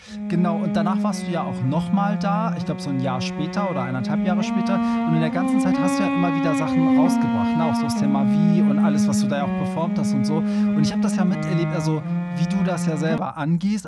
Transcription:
0.10 G#3
1.14 F#3
1.65 F3
2.61 F#3
3.99 G#3
4.42 A#3
5.33 C4
5.74 C#4
6.61 C4
7.06 A#3
7.95 G#3
9.37 F#3
9.87 G#3
11.33 D#3
12.05 F3
13.10 A#3

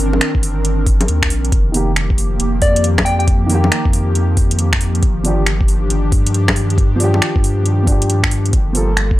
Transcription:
Already playing: G1 D#3 C4 D4 A#4
0.13 low bongo
0.21 finger snap, closed hi-hat
0.35 G1, kick
0.43 open hi-hat
0.65 closed hi-hat
0.86 kick, open hi-hat
1.01 closed hi-hat, low bongo
1.08 D#2, closed hi-hat
1.23 finger snap, kick
1.30 A#1, open hi-hat
1.45 closed hi-hat
1.52 F1 D#3 F3 A#3 G4, kick, closed hi-hat
1.72 D#3 A#3 G4, open hi-hat
1.96 finger snap, closed hi-hat
2.10 kick
2.18 open hi-hat
2.40 F1, closed hi-hat
2.62 F2 D5, kick, open hi-hat
2.76 closed hi-hat
2.84 closed hi-hat
2.98 finger snap, kick, low bongo
3.05 G5, open hi-hat
3.19 G5, closed hi-hat
3.28 kick, closed hi-hat
3.46 D#3 A#3, open hi-hat
3.54 G4
3.64 low bongo
3.72 finger snap, closed hi-hat
3.85 F2, kick
3.93 open hi-hat
4.15 closed hi-hat
4.37 kick, open hi-hat
4.51 closed hi-hat
4.59 closed hi-hat
4.73 finger snap, kick
4.81 open hi-hat
4.95 closed hi-hat
5.02 G1 D4 G4, kick, closed hi-hat
5.23 F3 D4 G4, open hi-hat
5.46 finger snap, closed hi-hat
5.61 kick
5.68 open hi-hat
5.90 G1, closed hi-hat
6.12 G2, kick, open hi-hat
6.26 closed hi-hat
6.34 closed hi-hat
6.48 finger snap, kick, low bongo
6.56 open hi-hat
6.70 closed hi-hat
6.78 kick, closed hi-hat
6.96 F3 D4
7.00 G4, open hi-hat
7.14 low bongo
7.22 finger snap, closed hi-hat
7.36 G2, kick
7.44 open hi-hat
7.66 closed hi-hat
7.83 F3 D4, kick, open hi-hat
7.91 G4
8.02 closed hi-hat
8.10 closed hi-hat
8.23 finger snap, kick
8.31 open hi-hat
8.46 closed hi-hat
8.52 G1 G3 A#3 F4 A4, kick, closed hi-hat
8.73 F3 A#3 A4, open hi-hat
8.97 finger snap, closed hi-hat
9.11 kick

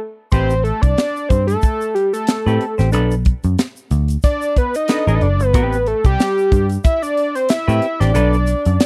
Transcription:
0.32 A1 C4 G4 B4 C5, kick, closed hi-hat, shaker
0.50 closed hi-hat, shaker
0.64 A4, closed hi-hat
0.82 C2 D5, kick, closed hi-hat, shaker
0.98 snare, closed hi-hat, shaker
1.16 shaker
1.29 G2 C5, kick, closed hi-hat, shaker
1.47 A4, closed hi-hat, shaker
1.62 kick, closed hi-hat, shaker
1.81 shaker
1.95 G4, closed hi-hat
2.13 A4, closed hi-hat, shaker
2.27 snare, closed hi-hat, shaker
2.46 A2 C4 G4 B4, shaker
2.61 closed hi-hat
2.78 A1 C4 G4 C5, snare, closed hi-hat, shaker
2.92 B1 D4 A4 B4, closed hi-hat, shaker
3.11 closed hi-hat, shaker
3.25 kick, closed hi-hat
3.44 F#2, closed hi-hat, shaker
3.59 snare, closed hi-hat, shaker
3.76 shaker
3.91 D2, closed hi-hat, shaker
4.08 closed hi-hat, shaker
4.23 D5, kick, closed hi-hat, shaker
4.42 shaker
4.56 B4, kick, closed hi-hat
4.75 D#5, closed hi-hat, shaker
4.88 D4 A4 B4, snare, closed hi-hat, shaker
5.07 A1 D4 A4 B4, shaker
5.21 F#1 D5, closed hi-hat
5.40 G1 B4, closed hi-hat, shaker
5.53 A1 C4 G4 B4, kick, closed hi-hat, shaker
5.73 closed hi-hat, shaker
5.87 A4, closed hi-hat
6.05 C2 G4, kick, closed hi-hat, shaker
6.20 snare, closed hi-hat, shaker
6.38 closed hi-hat, shaker
6.52 G2, kick, closed hi-hat, shaker
6.70 closed hi-hat, shaker
6.84 E5, kick, closed hi-hat, shaker
7.02 D5, closed hi-hat, shaker
7.17 closed hi-hat
7.35 C5, closed hi-hat, shaker
7.49 E5, snare, closed hi-hat, shaker
7.68 A2 C4 G4 B4, shaker
7.82 closed hi-hat
8.00 A1 C4 G4 C5 D5, snare, closed hi-hat, shaker
8.14 B1 D4 A4 B4, closed hi-hat, shaker
8.33 shaker
8.47 closed hi-hat, shaker
8.65 F#2, closed hi-hat, shaker
8.80 snare, closed hi-hat, shaker

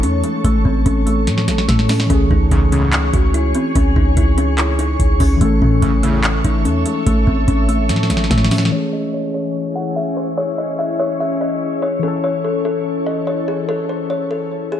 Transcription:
Already playing: E3 C#4 A4 C#5 C#6
0.03 E2 C#4, closed hi-hat
0.24 G#3, closed hi-hat
0.44 A1 A3, kick, closed hi-hat
0.65 A1 C4, kick
0.86 A1 C#4, kick, closed hi-hat
1.07 A3, closed hi-hat
1.27 A2, snare, closed hi-hat
1.38 snare
1.48 A1 G#3, snare, closed hi-hat
1.58 snare
1.69 A2 A3, kick, snare, closed hi-hat
1.79 snare
1.89 C#4, snare, open hi-hat
2.00 snare
2.06 E3 C#4
2.10 C#2 C#4 G#4 C#5, kick, closed hi-hat
2.14 G#4
2.31 C#2 D#4, kick
2.51 C#2 E2 G#2 C#3 C#4, kick, closed hi-hat
2.72 E2 G#2 C#3 C#4, closed hi-hat
2.93 clap, closed hi-hat
3.13 C#2 F#4, kick, closed hi-hat
3.34 E4, closed hi-hat
3.55 C4, closed hi-hat
3.75 C#2 C#4, kick, closed hi-hat
3.96 C#2 D#4, kick
4.17 C#2 E4, kick, closed hi-hat
4.38 C#4, closed hi-hat
4.58 E4, clap, closed hi-hat
4.79 D#4, closed hi-hat
5.00 C#2, kick, closed hi-hat
5.20 C#2 C#4, kick, open hi-hat
5.36 E3
5.41 A1 A3 C#4 A4 C#5 E5, kick, closed hi-hat
5.45 A4
5.62 A2 C#4, kick
5.82 A1 E2 A2 C#3 A3, kick, closed hi-hat
6.03 E2 A2 C#3 A3, closed hi-hat
6.24 clap, closed hi-hat
6.44 A1 D#4, kick, closed hi-hat
6.65 E2 C#4, closed hi-hat
6.86 G#3, closed hi-hat
7.06 A1 A3, kick, closed hi-hat
7.27 A1 C4, kick
7.48 A1 C#4, kick, closed hi-hat
7.69 A3, closed hi-hat
7.89 A2, snare, closed hi-hat
7.96 snare
8.03 snare
8.10 A1 G#3, snare, closed hi-hat
8.17 snare
8.24 snare
8.31 A2 A3, kick, snare, closed hi-hat
8.38 snare
8.45 snare
8.51 C#4, snare, open hi-hat
8.58 snare
8.65 E3, snare
8.72 C#4 E4 G#4 C#5
8.76 G#4
8.93 D#5
9.14 C#5
9.34 C#5
9.76 F#5
9.96 E5
10.17 C5
10.38 C#5
10.58 D#5
10.79 E5
11.00 C#5
11.20 E5
11.41 D#5
11.82 C#5
11.99 E3 A4
12.03 C#4
12.08 A4
12.24 C#5
12.44 A4
12.65 A4
13.06 D#5
13.27 C#5
13.48 G#4
13.69 A4
13.89 C5
14.10 C#5
14.31 A4
14.72 G#4

